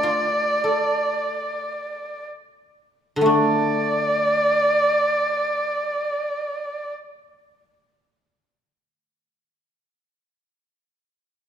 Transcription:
Already playing: D3 A3 D4 D5
0.03 F4
0.64 A4
3.16 D3
3.21 A3
3.26 D4 D5

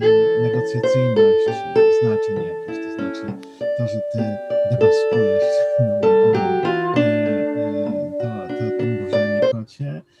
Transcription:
Already playing: A2 E3 C#4 E4 A4
0.53 E3
0.83 C5
1.16 A4
1.46 A2 G4
1.76 A4
2.36 E3
2.68 E4
2.98 C#4
3.28 G3
3.61 D5
4.18 B3 G4
4.50 D5
4.81 A4
5.11 G3 D5
5.42 G4
6.02 G3 A4
6.33 F#3 G4
6.63 E3 F4
6.93 D3 D4
7.26 A3
7.86 A3
8.20 F#4
8.49 D4
8.79 D3 D4
9.13 D5
9.42 C5

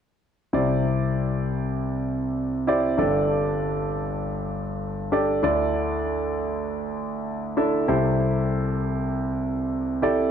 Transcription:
0.53 C2 C3 E4 G4 C5 D5
2.67 E4 G4 C5 D5
2.98 G1 G2 D4 G4 A4 D5
5.12 D4 G4 A4 D5
5.43 D2 D3 D4 E4 A4 D5
7.57 D4 E4 A4 E5
7.88 C2 C3 E4 G4 A4 C5
10.02 E4 G4 A4 D5

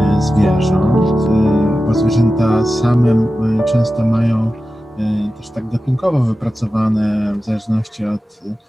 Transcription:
Already playing: D2 A2 D3
0.43 F#3
0.93 A3
1.46 D4
1.95 E4
2.50 F#4
3.03 A4
3.59 D5

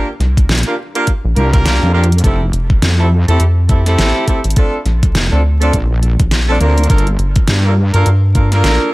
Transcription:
Already playing: downlifter
0.20 C2, snare, closed hi-hat
0.37 kick, closed hi-hat
0.49 A#1, snare, closed hi-hat
0.52 closed hi-hat
0.55 closed hi-hat
0.57 closed hi-hat
0.63 A#3 D4 F4 G4 A#4, closed hi-hat
0.95 A#3 D4 F4 G4 A#4, closed hi-hat
1.07 kick, closed hi-hat
1.25 A#1
1.36 C2 A#3 D4 F4 G4 A#4, closed hi-hat
1.53 A#3 D4 F4 G4 A#4, kick, closed hi-hat
1.65 C2, snare, closed hi-hat
1.83 F2, snare
1.94 A#3 D4 F4 G4 A#4
2.04 closed hi-hat
2.12 closed hi-hat
2.18 closed hi-hat
2.23 F1 A3 C4 E4 G4 A4, kick, closed hi-hat
2.53 F1, closed hi-hat
2.70 kick
2.82 F2, snare, closed hi-hat
2.99 A3 C4 E4 G4 A4
3.28 F2 A3 C4 E4 G4 A4, closed hi-hat
3.40 F2, closed hi-hat
3.69 A3 C4 E4 G4 A4, kick, closed hi-hat
3.86 A3 C4 E4 G4 A4, snare, closed hi-hat
3.98 A1, snare, closed hi-hat
4.27 A3 C4 E4 G4 A4, kick, closed hi-hat
4.44 A1, closed hi-hat
4.50 closed hi-hat
4.56 A3 C4 D4 F4 A4, kick, closed hi-hat
4.86 A#1, snare, closed hi-hat
5.03 kick, closed hi-hat
5.15 F1, snare, closed hi-hat
5.31 D2 A3 C4 D4 F4 A4
5.61 A3 C4 D4 F4 A4, closed hi-hat
5.73 A#1, kick, closed hi-hat
6.03 closed hi-hat
6.19 A#1, kick, closed hi-hat
6.31 snare, closed hi-hat
6.48 A3 C4 D4 F4 A4
6.55 snare
6.60 D2 A#3 C4 D4 F4 A#4, closed hi-hat
6.78 closed hi-hat
6.84 closed hi-hat
6.89 G1 A#3 D4 F4 A4 A#4, kick, closed hi-hat
6.98 closed hi-hat
7.07 closed hi-hat
7.19 G1, closed hi-hat
7.36 kick, closed hi-hat
7.47 G2, snare, closed hi-hat
7.65 A#3 D4 F4 A4 A#4
7.94 G2 A#3 D4 F4 A4 A#4, closed hi-hat
8.06 G2, closed hi-hat
8.35 A#3 D4 F4 A4 A#4, kick, closed hi-hat
8.52 A#3 D4 F4 A4 A#4, snare, closed hi-hat
8.64 A#1, snare, closed hi-hat

